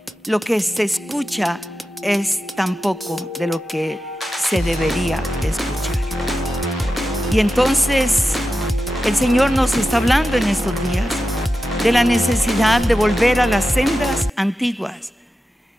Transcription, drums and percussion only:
0.08 kick, closed hi-hat
0.25 closed hi-hat
0.42 kick, closed hi-hat
0.59 closed hi-hat
0.76 kick, closed hi-hat
0.94 closed hi-hat
1.11 kick, closed hi-hat
1.28 closed hi-hat
1.45 kick, closed hi-hat
1.63 closed hi-hat
1.80 kick, closed hi-hat
1.97 closed hi-hat
2.14 kick, closed hi-hat
2.32 closed hi-hat
2.49 kick, closed hi-hat
2.66 closed hi-hat
2.83 kick, closed hi-hat
3.01 open hi-hat
3.18 kick, closed hi-hat
3.35 kick, closed hi-hat
3.52 kick, closed hi-hat
3.70 kick, closed hi-hat
4.21 snare
4.33 snare
4.44 snare
4.56 kick, closed hi-hat, crash, ride
4.64 shaker
4.73 closed hi-hat, ride, shaker
4.82 cross-stick, snare
4.90 snare, closed hi-hat, ride
4.99 cross-stick, shaker
5.08 closed hi-hat, ride, shaker
5.16 closed hi-hat
5.25 cross-stick, closed hi-hat, ride
5.33 closed hi-hat
5.42 kick, closed hi-hat, ride, shaker
5.59 snare, closed hi-hat, ride, shaker
5.77 open hi-hat, ride, shaker
5.85 snare
5.94 kick, closed hi-hat, ride
6.02 snare, shaker
6.11 closed hi-hat, ride, shaker
6.20 cross-stick, snare
6.28 snare, closed hi-hat, ride
6.37 shaker
6.45 closed hi-hat, open hi-hat, shaker
6.54 closed hi-hat
6.63 closed hi-hat, ride
6.71 closed hi-hat
6.80 kick, snare, closed hi-hat, ride, shaker
6.89 cross-stick
6.97 snare, closed hi-hat, open hi-hat, shaker
7.06 snare, ride
7.14 open hi-hat, shaker
7.23 open hi-hat
7.32 kick, closed hi-hat, ride
7.40 shaker
7.49 closed hi-hat, ride, shaker
7.57 cross-stick, snare
7.66 snare, closed hi-hat, ride
7.75 cross-stick, shaker
7.83 closed hi-hat, ride, shaker
7.92 closed hi-hat
8.01 cross-stick, closed hi-hat, ride
8.09 closed hi-hat
8.18 kick, closed hi-hat, ride, shaker
8.35 snare, closed hi-hat, ride, shaker
8.52 open hi-hat, ride, shaker
8.61 snare
8.70 kick, closed hi-hat, ride
8.78 snare, shaker
8.87 closed hi-hat, ride, shaker
8.96 cross-stick, snare
9.04 snare, closed hi-hat, ride
9.13 shaker
9.21 closed hi-hat, open hi-hat, shaker
9.30 closed hi-hat
9.39 closed hi-hat, ride
9.47 closed hi-hat
9.56 kick, closed hi-hat, ride, shaker
9.64 cross-stick, ride
9.73 snare, closed hi-hat, ride, shaker
9.82 closed hi-hat
9.90 open hi-hat, ride, shaker
10.07 kick, closed hi-hat, ride
10.16 shaker
10.25 closed hi-hat, ride, shaker
10.33 cross-stick, snare
10.42 snare, closed hi-hat, ride
10.51 cross-stick, shaker
10.59 closed hi-hat, ride, shaker
10.68 closed hi-hat
10.76 cross-stick, closed hi-hat, ride
10.85 closed hi-hat
10.94 kick, closed hi-hat, ride, shaker
11.11 snare, closed hi-hat, ride, shaker
11.28 open hi-hat, ride, shaker
11.37 snare
11.46 kick, closed hi-hat, ride
11.54 snare, shaker
11.63 closed hi-hat, ride, shaker
11.71 cross-stick, snare
11.80 snare, closed hi-hat, ride
11.89 shaker
11.97 closed hi-hat, open hi-hat, shaker
12.06 closed hi-hat
12.14 closed hi-hat, ride
12.23 closed hi-hat
12.32 kick, snare, closed hi-hat, ride, shaker
12.40 cross-stick
12.49 snare, closed hi-hat, open hi-hat, shaker
12.58 snare, ride
12.66 open hi-hat, shaker
12.75 open hi-hat
12.83 kick, closed hi-hat, ride
12.92 shaker
13.01 closed hi-hat, ride, shaker
13.09 cross-stick, snare
13.18 snare, closed hi-hat, ride
13.27 cross-stick, shaker
13.35 closed hi-hat, ride, shaker
13.44 closed hi-hat
13.52 cross-stick, closed hi-hat, ride
13.61 closed hi-hat
13.70 kick, closed hi-hat, ride, shaker
13.87 snare, closed hi-hat, ride, shaker
14.04 snare, open hi-hat, ride, shaker
14.13 snare, ride
14.21 kick, closed hi-hat, ride

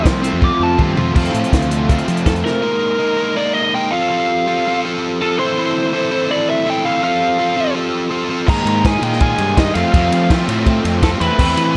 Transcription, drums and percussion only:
0.05 kick, snare, closed hi-hat
0.24 closed hi-hat
0.42 kick, high tom
0.79 kick, mid tom
0.97 floor tom
1.16 kick, crash
1.25 closed hi-hat
1.35 closed hi-hat
1.44 closed hi-hat
1.53 kick, snare, closed hi-hat
1.62 closed hi-hat
1.71 closed hi-hat
1.89 kick, closed hi-hat
1.99 closed hi-hat
2.08 closed hi-hat
2.17 closed hi-hat
2.26 kick, snare, closed hi-hat
2.36 closed hi-hat
2.46 snare
8.48 kick, crash
8.67 ride
8.85 kick, snare, ride
9.03 ride
9.13 snare
9.21 kick, ride
9.38 ride
9.57 kick, snare, ride
9.75 ride
9.94 kick, ride
10.12 ride
10.30 kick, snare, ride
10.49 ride
10.66 kick, ride
10.85 ride
11.03 kick, snare, ride
11.21 ride
11.39 kick, crash
11.57 ride

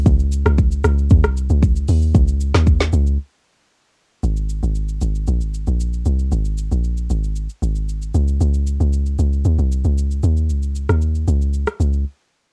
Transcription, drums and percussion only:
0.06 kick, shaker
0.19 shaker
0.32 shaker
0.46 cross-stick, shaker
0.58 kick, shaker
0.71 shaker
0.84 cross-stick, shaker
0.98 shaker
1.10 kick, shaker
1.24 cross-stick, shaker
1.37 shaker
1.49 shaker
1.62 kick, shaker
1.76 shaker
1.88 open hi-hat, shaker
2.02 shaker
2.15 kick, shaker
2.28 shaker
2.40 shaker
2.54 cross-stick, snare, shaker
2.67 kick, shaker
2.80 snare, shaker
2.93 shaker
3.07 shaker
4.23 shaker
4.37 shaker
4.49 shaker
4.63 shaker
4.75 shaker
4.89 shaker
5.01 shaker
5.15 shaker
5.27 shaker
5.41 shaker
5.54 shaker
5.67 shaker
5.80 shaker
5.93 shaker
6.06 shaker
6.19 shaker
6.32 shaker
6.45 shaker
6.58 shaker
6.72 shaker
6.84 shaker
6.97 shaker
7.10 shaker
7.24 shaker
7.36 shaker
7.49 shaker
7.63 shaker
7.75 shaker
7.89 shaker
8.02 shaker
8.14 shaker
8.28 shaker
8.41 shaker
8.54 shaker
8.67 shaker
8.80 shaker
8.93 shaker
9.06 shaker
9.19 shaker
9.33 shaker
9.45 shaker
9.58 shaker
9.72 shaker
9.84 shaker
9.98 shaker
10.11 shaker
10.23 shaker
10.37 shaker
10.49 shaker
10.63 shaker
10.75 shaker
10.89 cross-stick, shaker
11.02 shaker
11.15 shaker
11.28 shaker
11.42 shaker
11.53 shaker
11.67 cross-stick, shaker
11.80 shaker
11.93 shaker

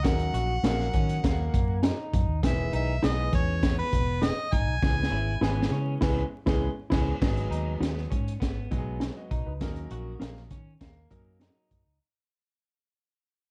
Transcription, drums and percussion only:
0.05 kick, snare, closed hi-hat
0.20 closed hi-hat
0.34 closed hi-hat
0.64 snare, closed hi-hat
0.79 snare
0.93 kick, closed hi-hat
1.09 closed hi-hat
1.24 kick, snare, closed hi-hat
1.54 kick, closed hi-hat
1.83 snare, closed hi-hat
2.14 kick, closed hi-hat
2.43 kick, snare, closed hi-hat
2.73 closed hi-hat
3.04 snare, closed hi-hat
3.33 kick, closed hi-hat
3.63 kick, snare, closed hi-hat
3.93 kick, closed hi-hat
4.23 snare, closed hi-hat
4.53 kick, closed hi-hat
4.82 kick, snare
5.03 snare
5.43 snare
5.63 snare
6.02 kick, snare, crash
6.47 kick, snare
6.92 kick, snare, crash
7.22 kick, snare, crash
7.37 closed hi-hat
7.52 closed hi-hat
7.83 snare, closed hi-hat
7.98 snare
8.12 kick, closed hi-hat
8.28 closed hi-hat
8.42 kick, snare, closed hi-hat
8.72 kick, closed hi-hat
9.01 snare, closed hi-hat
9.31 kick, closed hi-hat
9.61 kick, snare, closed hi-hat
9.76 closed hi-hat
9.91 closed hi-hat
10.21 snare, closed hi-hat
10.37 snare
10.50 kick, closed hi-hat
10.81 kick, snare, closed hi-hat
11.11 kick, closed hi-hat
11.41 snare, closed hi-hat
11.71 kick, closed hi-hat

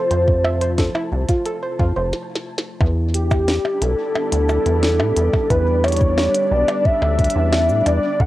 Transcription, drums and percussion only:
0.11 closed hi-hat
0.28 kick
0.44 percussion blips
0.61 closed hi-hat
0.78 kick, snare, closed hi-hat
0.95 percussion blips
1.29 kick, closed hi-hat
1.46 closed hi-hat
1.79 kick
2.13 snare
2.35 snare
2.58 snare
2.81 kick, percussion blips
3.14 closed hi-hat
3.31 kick, percussion blips, shaker
3.48 snare, closed hi-hat
3.65 percussion blips
3.82 closed hi-hat
4.15 percussion blips
4.32 closed hi-hat
4.49 percussion blips, shaker
4.66 closed hi-hat
4.83 snare
5.00 percussion blips
5.17 closed hi-hat
5.33 kick, percussion blips
5.50 kick, closed hi-hat
5.84 closed hi-hat, percussion blips
5.88 closed hi-hat
5.92 closed hi-hat
5.97 closed hi-hat
6.01 kick, shaker
6.18 snare, percussion blips
6.35 closed hi-hat
6.68 closed hi-hat, percussion blips
6.85 kick
7.02 percussion blips
7.19 kick, closed hi-hat
7.24 closed hi-hat
7.30 closed hi-hat
7.53 snare, closed hi-hat, percussion blips
7.69 shaker
7.86 closed hi-hat, percussion blips
8.20 kick

